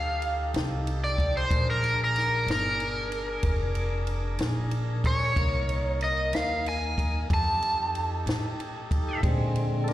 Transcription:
0.00 0.51 D2 medium
0.00 1.46 D#4 medium
0.00 1.45 G4 medium
0.00 1.46 A4 medium
0.00 0.99 F5 medium
0.22 ride medium
0.54 1.47 C2 medium
0.54 snare loud
0.54 ride medium
0.87 ride medium
1.04 1.34 D5 medium
1.18 kick medium
1.18 ride medium
1.37 1.67 C5 medium
1.51 2.44 A#1 medium
1.51 5.33 D4 medium
1.51 5.33 G#4 medium
1.51 5.33 A#4 medium
1.51 kick loud
1.51 ride medium
1.70 1.99 A#4 loud
1.84 ride medium
2.04 2.48 A#4 loud
2.16 snare soft
2.16 ride medium
2.46 3.40 G1 medium
2.46 snare loud
2.46 ride medium
2.51 4.38 A#4 loud
2.80 ride medium
3.12 ride medium
3.43 4.37 F1 medium
3.43 kick loud
3.43 ride medium
3.75 ride medium
4.07 ride medium
4.39 5.33 A#1 medium
4.39 snare loud
4.39 ride medium
4.71 ride medium
5.04 5.99 C#5 loud
5.04 kick medium
5.04 ride medium
5.36 6.30 C2 medium
5.36 7.28 A#3 medium
5.36 7.29 D#4 medium
5.36 7.28 A#4 medium
5.36 kick loud
5.36 ride medium
5.69 ride medium
6.01 6.36 D#5 medium
6.01 ride medium
6.33 7.27 D#2 medium
6.33 6.66 F5 medium
6.33 snare loud
6.33 ride medium
6.66 7.29 G#5 medium
6.66 ride medium
6.98 kick medium
6.98 ride medium
7.30 8.24 F2 medium
7.30 9.21 D#4 medium
7.30 9.21 G4 medium
7.30 9.21 A4 medium
7.30 kick loud
7.30 ride medium
7.34 9.21 A5 loud
7.62 ride medium
7.95 ride medium
8.26 9.20 A2 loud
8.26 snare loud
8.26 ride medium
8.60 ride medium
8.91 kick medium
8.91 ride medium
9.23 9.93 A#2 medium
9.23 9.93 D3 medium
9.23 9.93 G#3 soft
9.23 9.93 C4 medium
9.23 kick loud
9.23 ride medium
9.56 ride medium
9.84 9.88 A4 medium
9.84 ride medium
9.88 9.93 D4 medium
9.88 9.93 A#4 medium
9.88 snare soft

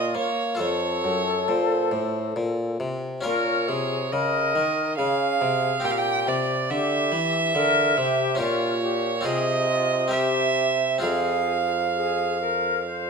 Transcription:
0.00 0.11 A#2 soft
0.00 0.15 A#2 medium
0.00 0.55 C#4 soft
0.00 0.28 F4 medium
0.00 0.54 F4 soft
0.00 0.56 A#4 soft
0.00 0.15 D#5 medium
0.15 0.55 A#3 soft
0.15 0.62 A#3 medium
0.15 0.60 C#5 medium
0.55 3.17 F4 soft
0.55 3.18 A4 soft
0.60 1.00 F2 soft
0.60 1.04 F2 medium
0.60 2.76 A4 medium
0.60 1.50 C#5 medium
1.04 1.44 F#2 soft
1.04 1.48 F#2 soft
1.48 1.88 A#2 soft
1.48 1.94 A#2 soft
1.48 2.36 C5 medium
1.92 2.31 A2 soft
1.92 2.35 A2 soft
2.36 2.79 A#2 soft
2.36 2.76 A#2 soft
2.80 3.23 C3 soft
2.80 3.20 C3 soft
3.21 3.70 A#2 medium
3.21 5.79 C#4 soft
3.21 5.79 F4 soft
3.21 5.80 A#4 soft
3.21 3.70 A#4 medium
3.21 4.14 C#5 medium
3.25 3.65 A#2 soft
3.68 4.12 C3 soft
3.68 4.08 C3 soft
3.68 4.14 G#4 soft
4.12 4.57 C#3 soft
4.12 4.52 C#3 soft
4.12 4.97 A#4 medium
4.12 4.98 D#5 medium
4.56 4.94 D#3 soft
4.56 5.00 D#3 medium
4.97 5.42 C#3 medium
4.97 5.37 C#3 soft
4.97 5.85 G#4 medium
4.97 5.86 F5 medium
5.41 5.71 C3 medium
5.41 5.80 C3 soft
5.80 8.34 C4 soft
5.80 8.35 G4 soft
5.80 6.70 G4 medium
5.84 6.29 A#2 medium
5.84 6.23 A#2 soft
5.84 5.92 G5 medium
5.91 5.99 F5 medium
5.98 6.30 G5 medium
6.27 6.66 C3 soft
6.27 6.71 C3 medium
6.27 6.72 D5 medium
6.70 7.09 D3 soft
6.70 7.15 D3 medium
6.70 7.54 G4 medium
6.70 8.39 E5 medium
7.12 7.51 E3 soft
7.12 7.55 E3 medium
7.55 7.94 D3 medium
7.55 7.97 D3 medium
7.55 7.99 A#4 medium
7.97 8.36 C3 soft
7.97 8.40 C3 medium
7.97 8.40 G4 medium
8.35 9.20 C#4 soft
8.35 9.21 F4 soft
8.35 9.22 G4 soft
8.39 9.21 A#2 soft
8.39 9.27 A#2 medium
8.39 8.82 F4 medium
8.39 9.26 C#5 medium
8.83 9.25 G4 medium
9.21 10.07 C4 soft
9.21 10.09 F4 soft
9.21 10.10 G#4 soft
9.25 10.99 C3 soft
9.25 11.03 C3 medium
9.25 9.70 G#4 medium
9.25 10.14 D#5 medium
9.69 10.13 F4 medium
10.08 10.97 C4 soft
10.08 10.99 G4 soft
10.08 11.00 A#4 soft
10.13 10.74 G4 medium
10.13 11.03 E5 medium
10.98 13.09 C4 soft
10.98 13.09 F4 soft
10.98 13.09 G#4 soft
11.03 13.09 F2 soft
11.03 13.09 F2 medium
11.03 11.82 G#4 soft
11.03 13.09 F5 medium
11.95 12.37 G#4 soft
12.40 12.84 A#4 medium
12.85 13.09 C5 soft

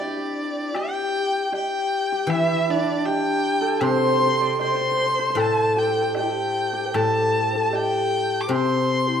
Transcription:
0.00 2.42 C4 medium
0.00 0.75 D4 medium
0.00 2.29 E4 medium
0.00 0.78 D5 medium
0.07 0.16 G4 medium
0.17 0.74 G4 medium
0.74 1.52 G4 medium
0.74 1.53 G5 loud
0.74 high woodblock medium
1.52 2.12 G4 medium
1.52 2.31 G4 medium
1.52 2.32 G5 medium
1.52 low woodblock soft
2.12 3.07 G4 medium
2.27 4.59 E3 medium
2.27 2.70 E4 medium
2.27 5.77 E4 medium
2.27 2.72 E5 loud
2.27 high woodblock medium
2.68 3.07 D4 medium
2.68 6.43 D4 medium
2.68 3.07 D5 medium
3.06 3.83 G4 medium
3.06 5.76 G4 medium
3.06 3.84 G5 loud
3.06 low woodblock soft
3.61 5.36 A4 medium
3.81 5.37 C3 medium
3.81 3.90 C5 medium
3.81 4.30 C5 medium
3.81 4.60 C6 loud
3.81 high woodblock medium
3.90 3.97 C5 medium
3.98 4.05 C5 medium
4.05 4.11 C5 medium
4.12 4.19 C5 medium
4.20 4.27 C5 medium
4.27 4.60 C5 medium
4.41 6.87 D5 medium
4.59 5.38 C5 medium
4.59 4.66 C5 medium
4.59 5.42 C6 loud
4.59 low woodblock soft
4.66 4.74 C5 medium
4.75 4.81 C5 medium
4.81 4.91 C5 medium
4.91 4.97 C5 medium
4.97 5.06 C5 medium
5.06 5.19 C5 medium
5.19 5.30 C5 medium
5.30 7.94 C5 medium
5.35 6.93 A2 medium
5.35 6.17 A4 medium
5.35 6.95 A4 medium
5.35 high woodblock medium
5.41 5.80 A5 loud
5.76 6.16 G4 medium
5.76 6.15 G5 medium
6.15 6.25 G4 medium
6.15 6.73 G4 medium
6.15 6.96 G5 medium
6.15 high woodblock soft
6.15 low woodblock soft
6.23 6.32 E4 medium
6.30 6.74 G4 medium
6.73 7.73 G4 medium
6.73 6.87 G4 medium
6.86 6.94 C5 medium
6.92 8.51 A2 medium
6.92 7.51 A4 medium
6.92 7.55 A4 medium
6.92 7.63 A5 loud
6.92 high woodblock medium
7.52 9.20 A4 medium
7.52 7.58 C5 medium
7.57 7.72 A4 medium
7.63 7.77 A5 medium
7.70 8.49 G4 medium
7.70 9.20 G4 medium
7.70 low woodblock soft
7.75 8.42 G5 medium
8.41 8.53 D6 medium
8.47 9.20 C3 medium
8.47 9.09 C5 medium
8.47 9.20 C5 medium
8.47 high woodblock medium
8.51 9.20 C6 loud
9.08 9.20 E4 medium

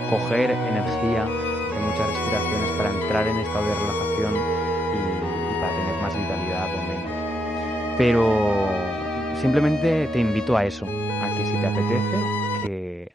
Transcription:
0.00 0.87 B2 medium
0.00 0.86 D#4 medium
0.00 0.86 B4 medium
0.00 0.45 G#5 medium
0.43 1.27 F#5 medium
0.85 1.70 D#2 medium
0.85 1.73 A#4 medium
0.85 1.28 C#5 medium
1.26 1.73 B4 medium
1.26 1.71 D#6 loud
1.69 3.42 E2 medium
1.69 2.16 G#4 medium
1.69 2.16 C#5 medium
1.69 3.03 C#6 loud
2.15 2.60 F#4 medium
2.15 2.61 B4 medium
2.59 3.43 E4 medium
2.59 3.04 A#4 medium
3.01 3.47 G#4 medium
3.01 3.45 B5 medium
3.44 7.02 E2 medium
3.44 3.88 G#4 medium
3.44 3.90 B4 medium
3.44 4.37 C#6 loud
3.87 4.32 A#4 medium
3.87 5.23 A#4 medium
4.34 5.24 G#4 medium
4.34 5.22 B5 medium
5.22 5.68 F#4 medium
5.22 5.69 G#4 medium
5.22 6.15 A#5 loud
5.68 7.10 E4 medium
5.68 6.15 C#5 medium
6.13 7.08 B4 medium
6.13 7.07 G#5 medium
7.06 8.91 D#2 medium
7.06 7.93 G#4 medium
7.06 10.38 D#5 medium
7.06 9.87 D#5 medium
8.03 8.46 G#4 medium
8.49 9.46 G4 medium
8.95 10.61 D#2 medium
9.45 9.93 D#5 medium
9.92 10.86 C#5 medium
10.84 12.60 G#2 medium
10.84 11.11 G#4 medium
10.84 11.76 G#5 loud
11.09 11.33 B4 medium
11.31 11.57 G#4 medium
11.55 11.75 B4 medium
11.74 12.01 G#4 medium
11.74 12.67 B5 loud
11.99 12.23 B4 medium
12.21 12.45 G#4 medium
12.43 12.64 B4 medium
12.64 12.67 D#2 medium

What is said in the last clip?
coger energía, hay muchas respiraciones para entrar en estado de relajación y, para tener más vitalidad o menos. Pero simplemente te invito a eso, a que si te apetece, que